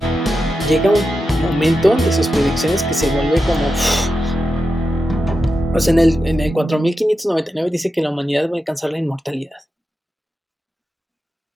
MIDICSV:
0, 0, Header, 1, 5, 480
1, 0, Start_track
1, 0, Key_signature, 4, "major"
1, 0, Tempo, 693642
1, 889, Time_signature, 6, 3, 24, 8
1, 6254, End_track
2, 0, Start_track
2, 0, Title_t, "Overdriven electric guitar"
2, 0, Program_c, 0, 29
2, 0, Note_on_c, 0, 52, 68
2, 0, Note_on_c, 0, 59, 62
2, 178, Note_on_c, 0, 68, 68
2, 645, Note_off_c, 0, 68, 0
2, 653, Note_on_c, 0, 68, 71
2, 893, Note_off_c, 0, 52, 0
2, 1130, Note_off_c, 0, 59, 0
2, 1605, Note_off_c, 0, 68, 0
2, 1613, Note_on_c, 0, 68, 65
2, 2080, Note_off_c, 0, 68, 0
2, 2088, Note_on_c, 0, 68, 61
2, 2328, Note_off_c, 0, 68, 0
2, 6254, End_track
3, 0, Start_track
3, 0, Title_t, "Overdriven electric guitar"
3, 0, Program_c, 1, 29
3, 0, Note_on_c, 1, 52, 58
3, 0, Note_on_c, 1, 56, 63
3, 0, Note_on_c, 1, 59, 70
3, 0, Note_on_c, 1, 64, 73
3, 163, Note_off_c, 1, 64, 0
3, 166, Note_on_c, 1, 64, 68
3, 176, Note_off_c, 1, 59, 0
3, 179, Note_on_c, 1, 59, 54
3, 185, Note_off_c, 1, 56, 0
3, 188, Note_on_c, 1, 56, 57
3, 408, Note_off_c, 1, 52, 0
3, 410, Note_on_c, 1, 52, 68
3, 416, Note_off_c, 1, 56, 0
3, 419, Note_on_c, 1, 56, 62
3, 422, Note_off_c, 1, 59, 0
3, 425, Note_on_c, 1, 59, 60
3, 426, Note_off_c, 1, 64, 0
3, 429, Note_on_c, 1, 64, 68
3, 653, Note_off_c, 1, 64, 0
3, 656, Note_on_c, 1, 64, 59
3, 662, Note_off_c, 1, 59, 0
3, 665, Note_on_c, 1, 59, 53
3, 668, Note_off_c, 1, 56, 0
3, 671, Note_on_c, 1, 56, 48
3, 884, Note_off_c, 1, 52, 0
3, 886, Note_off_c, 1, 56, 0
3, 886, Note_on_c, 1, 52, 74
3, 889, Note_off_c, 1, 59, 0
3, 894, Note_on_c, 1, 56, 81
3, 895, Note_off_c, 1, 64, 0
3, 898, Note_on_c, 1, 59, 82
3, 903, Note_on_c, 1, 64, 82
3, 1119, Note_off_c, 1, 64, 0
3, 1127, Note_on_c, 1, 64, 56
3, 1129, Note_off_c, 1, 59, 0
3, 1138, Note_on_c, 1, 59, 52
3, 1141, Note_off_c, 1, 56, 0
3, 1149, Note_on_c, 1, 56, 47
3, 1355, Note_off_c, 1, 52, 0
3, 1361, Note_off_c, 1, 56, 0
3, 1363, Note_on_c, 1, 52, 53
3, 1369, Note_off_c, 1, 59, 0
3, 1369, Note_on_c, 1, 56, 59
3, 1374, Note_off_c, 1, 64, 0
3, 1377, Note_on_c, 1, 59, 61
3, 1383, Note_on_c, 1, 64, 60
3, 1600, Note_off_c, 1, 64, 0
3, 1608, Note_on_c, 1, 64, 55
3, 1611, Note_off_c, 1, 59, 0
3, 1619, Note_on_c, 1, 59, 56
3, 1620, Note_off_c, 1, 56, 0
3, 1628, Note_on_c, 1, 56, 54
3, 1835, Note_off_c, 1, 52, 0
3, 1843, Note_off_c, 1, 56, 0
3, 1843, Note_on_c, 1, 52, 54
3, 1846, Note_off_c, 1, 59, 0
3, 1851, Note_on_c, 1, 56, 60
3, 1852, Note_off_c, 1, 64, 0
3, 1855, Note_on_c, 1, 59, 64
3, 1861, Note_on_c, 1, 64, 61
3, 2073, Note_off_c, 1, 64, 0
3, 2081, Note_on_c, 1, 64, 53
3, 2083, Note_off_c, 1, 59, 0
3, 2089, Note_off_c, 1, 56, 0
3, 2092, Note_on_c, 1, 59, 50
3, 2097, Note_on_c, 1, 56, 42
3, 2308, Note_off_c, 1, 52, 0
3, 2310, Note_off_c, 1, 64, 0
3, 2315, Note_off_c, 1, 59, 0
3, 2316, Note_on_c, 1, 52, 66
3, 2318, Note_off_c, 1, 56, 0
3, 2325, Note_on_c, 1, 56, 79
3, 2331, Note_on_c, 1, 59, 76
3, 2341, Note_on_c, 1, 64, 83
3, 4738, Note_off_c, 1, 52, 0
3, 4747, Note_off_c, 1, 56, 0
3, 4753, Note_off_c, 1, 59, 0
3, 4763, Note_off_c, 1, 64, 0
3, 6254, End_track
4, 0, Start_track
4, 0, Title_t, "Analog synth bass"
4, 0, Program_c, 2, 38
4, 0, Note_on_c, 2, 28, 84
4, 110, Note_off_c, 2, 28, 0
4, 178, Note_on_c, 2, 28, 92
4, 350, Note_off_c, 2, 28, 0
4, 417, Note_on_c, 2, 28, 84
4, 589, Note_off_c, 2, 28, 0
4, 654, Note_on_c, 2, 35, 84
4, 827, Note_off_c, 2, 35, 0
4, 894, Note_on_c, 2, 28, 85
4, 1067, Note_off_c, 2, 28, 0
4, 1132, Note_on_c, 2, 28, 76
4, 1306, Note_off_c, 2, 28, 0
4, 1373, Note_on_c, 2, 40, 77
4, 1546, Note_off_c, 2, 40, 0
4, 1613, Note_on_c, 2, 28, 79
4, 1786, Note_off_c, 2, 28, 0
4, 1849, Note_on_c, 2, 28, 84
4, 2024, Note_off_c, 2, 28, 0
4, 2084, Note_on_c, 2, 26, 75
4, 2261, Note_off_c, 2, 26, 0
4, 2331, Note_on_c, 2, 28, 89
4, 4491, Note_off_c, 2, 28, 0
4, 6254, End_track
5, 0, Start_track
5, 0, Title_t, "Drums"
5, 178, Note_on_c, 9, 42, 73
5, 181, Note_on_c, 9, 38, 100
5, 247, Note_off_c, 9, 42, 0
5, 250, Note_off_c, 9, 38, 0
5, 416, Note_on_c, 9, 42, 51
5, 486, Note_off_c, 9, 42, 0
5, 658, Note_on_c, 9, 42, 55
5, 727, Note_off_c, 9, 42, 0
5, 895, Note_on_c, 9, 36, 92
5, 897, Note_on_c, 9, 42, 67
5, 965, Note_off_c, 9, 36, 0
5, 966, Note_off_c, 9, 42, 0
5, 1136, Note_on_c, 9, 42, 48
5, 1206, Note_off_c, 9, 42, 0
5, 1373, Note_on_c, 9, 42, 48
5, 1443, Note_off_c, 9, 42, 0
5, 1613, Note_on_c, 9, 42, 62
5, 1615, Note_on_c, 9, 38, 87
5, 1682, Note_off_c, 9, 42, 0
5, 1685, Note_off_c, 9, 38, 0
5, 1851, Note_on_c, 9, 42, 51
5, 1921, Note_off_c, 9, 42, 0
5, 2093, Note_on_c, 9, 42, 51
5, 2162, Note_off_c, 9, 42, 0
5, 2328, Note_on_c, 9, 49, 70
5, 2330, Note_on_c, 9, 36, 83
5, 2398, Note_off_c, 9, 49, 0
5, 2399, Note_off_c, 9, 36, 0
5, 3528, Note_on_c, 9, 47, 45
5, 3597, Note_off_c, 9, 47, 0
5, 3647, Note_on_c, 9, 43, 58
5, 3716, Note_off_c, 9, 43, 0
5, 3765, Note_on_c, 9, 36, 68
5, 3834, Note_off_c, 9, 36, 0
5, 6254, End_track
0, 0, End_of_file